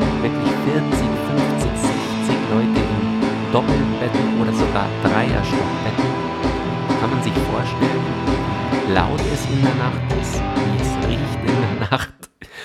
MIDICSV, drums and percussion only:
0, 0, Header, 1, 2, 480
1, 0, Start_track
1, 0, Key_signature, 1, "minor"
1, 0, Tempo, 458716
1, 21, Time_signature, 4, 2, 24, 8
1, 12396, End_track
2, 0, Start_track
2, 0, Title_t, "Drums"
2, 10, Note_on_c, 9, 38, 120
2, 13, Note_on_c, 9, 36, 110
2, 13, Note_on_c, 9, 46, 66
2, 115, Note_off_c, 9, 38, 0
2, 117, Note_off_c, 9, 36, 0
2, 118, Note_off_c, 9, 46, 0
2, 472, Note_on_c, 9, 38, 127
2, 475, Note_on_c, 9, 46, 69
2, 577, Note_off_c, 9, 38, 0
2, 580, Note_off_c, 9, 46, 0
2, 957, Note_on_c, 9, 38, 116
2, 960, Note_on_c, 9, 46, 68
2, 966, Note_on_c, 9, 36, 110
2, 1062, Note_off_c, 9, 38, 0
2, 1065, Note_off_c, 9, 46, 0
2, 1071, Note_off_c, 9, 36, 0
2, 1433, Note_on_c, 9, 38, 121
2, 1436, Note_on_c, 9, 46, 63
2, 1538, Note_off_c, 9, 38, 0
2, 1541, Note_off_c, 9, 46, 0
2, 1681, Note_on_c, 9, 36, 117
2, 1786, Note_off_c, 9, 36, 0
2, 1916, Note_on_c, 9, 38, 116
2, 1919, Note_on_c, 9, 49, 113
2, 2021, Note_off_c, 9, 38, 0
2, 2024, Note_off_c, 9, 49, 0
2, 2393, Note_on_c, 9, 38, 115
2, 2396, Note_on_c, 9, 46, 68
2, 2498, Note_off_c, 9, 38, 0
2, 2501, Note_off_c, 9, 46, 0
2, 2875, Note_on_c, 9, 38, 114
2, 2878, Note_on_c, 9, 46, 77
2, 2885, Note_on_c, 9, 36, 117
2, 2980, Note_off_c, 9, 38, 0
2, 2983, Note_off_c, 9, 46, 0
2, 2990, Note_off_c, 9, 36, 0
2, 3362, Note_on_c, 9, 38, 113
2, 3365, Note_on_c, 9, 46, 68
2, 3467, Note_off_c, 9, 38, 0
2, 3470, Note_off_c, 9, 46, 0
2, 3849, Note_on_c, 9, 38, 127
2, 3852, Note_on_c, 9, 46, 73
2, 3854, Note_on_c, 9, 36, 113
2, 3954, Note_off_c, 9, 38, 0
2, 3957, Note_off_c, 9, 46, 0
2, 3959, Note_off_c, 9, 36, 0
2, 4326, Note_on_c, 9, 38, 118
2, 4330, Note_on_c, 9, 46, 64
2, 4431, Note_off_c, 9, 38, 0
2, 4434, Note_off_c, 9, 46, 0
2, 4798, Note_on_c, 9, 38, 114
2, 4802, Note_on_c, 9, 46, 69
2, 4812, Note_on_c, 9, 36, 121
2, 4903, Note_off_c, 9, 38, 0
2, 4906, Note_off_c, 9, 46, 0
2, 4916, Note_off_c, 9, 36, 0
2, 5288, Note_on_c, 9, 38, 123
2, 5291, Note_on_c, 9, 46, 69
2, 5392, Note_off_c, 9, 38, 0
2, 5395, Note_off_c, 9, 46, 0
2, 5536, Note_on_c, 9, 36, 120
2, 5641, Note_off_c, 9, 36, 0
2, 5778, Note_on_c, 9, 38, 126
2, 5782, Note_on_c, 9, 49, 99
2, 5883, Note_off_c, 9, 38, 0
2, 5886, Note_off_c, 9, 49, 0
2, 6255, Note_on_c, 9, 38, 117
2, 6258, Note_on_c, 9, 46, 65
2, 6360, Note_off_c, 9, 38, 0
2, 6363, Note_off_c, 9, 46, 0
2, 6733, Note_on_c, 9, 36, 115
2, 6738, Note_on_c, 9, 38, 118
2, 6741, Note_on_c, 9, 46, 67
2, 6838, Note_off_c, 9, 36, 0
2, 6843, Note_off_c, 9, 38, 0
2, 6846, Note_off_c, 9, 46, 0
2, 7210, Note_on_c, 9, 38, 124
2, 7213, Note_on_c, 9, 46, 75
2, 7315, Note_off_c, 9, 38, 0
2, 7318, Note_off_c, 9, 46, 0
2, 7694, Note_on_c, 9, 36, 124
2, 7696, Note_on_c, 9, 38, 120
2, 7700, Note_on_c, 9, 46, 78
2, 7799, Note_off_c, 9, 36, 0
2, 7801, Note_off_c, 9, 38, 0
2, 7804, Note_off_c, 9, 46, 0
2, 8176, Note_on_c, 9, 38, 111
2, 8179, Note_on_c, 9, 46, 75
2, 8281, Note_off_c, 9, 38, 0
2, 8284, Note_off_c, 9, 46, 0
2, 8654, Note_on_c, 9, 36, 123
2, 8654, Note_on_c, 9, 38, 123
2, 8657, Note_on_c, 9, 46, 66
2, 8759, Note_off_c, 9, 36, 0
2, 8759, Note_off_c, 9, 38, 0
2, 8762, Note_off_c, 9, 46, 0
2, 9121, Note_on_c, 9, 38, 119
2, 9124, Note_on_c, 9, 46, 65
2, 9225, Note_off_c, 9, 38, 0
2, 9229, Note_off_c, 9, 46, 0
2, 9373, Note_on_c, 9, 36, 91
2, 9478, Note_off_c, 9, 36, 0
2, 9602, Note_on_c, 9, 49, 127
2, 9602, Note_on_c, 9, 57, 65
2, 9613, Note_on_c, 9, 36, 123
2, 9707, Note_off_c, 9, 49, 0
2, 9707, Note_off_c, 9, 57, 0
2, 9717, Note_off_c, 9, 36, 0
2, 10074, Note_on_c, 9, 38, 121
2, 10077, Note_on_c, 9, 57, 67
2, 10178, Note_off_c, 9, 38, 0
2, 10181, Note_off_c, 9, 57, 0
2, 10561, Note_on_c, 9, 57, 70
2, 10574, Note_on_c, 9, 36, 113
2, 10666, Note_off_c, 9, 57, 0
2, 10678, Note_off_c, 9, 36, 0
2, 10813, Note_on_c, 9, 36, 109
2, 10918, Note_off_c, 9, 36, 0
2, 11046, Note_on_c, 9, 38, 117
2, 11049, Note_on_c, 9, 57, 72
2, 11151, Note_off_c, 9, 38, 0
2, 11154, Note_off_c, 9, 57, 0
2, 11293, Note_on_c, 9, 36, 119
2, 11397, Note_off_c, 9, 36, 0
2, 11536, Note_on_c, 9, 36, 118
2, 11543, Note_on_c, 9, 57, 72
2, 11640, Note_off_c, 9, 36, 0
2, 11648, Note_off_c, 9, 57, 0
2, 12006, Note_on_c, 9, 38, 113
2, 12009, Note_on_c, 9, 57, 72
2, 12111, Note_off_c, 9, 38, 0
2, 12114, Note_off_c, 9, 57, 0
2, 12396, End_track
0, 0, End_of_file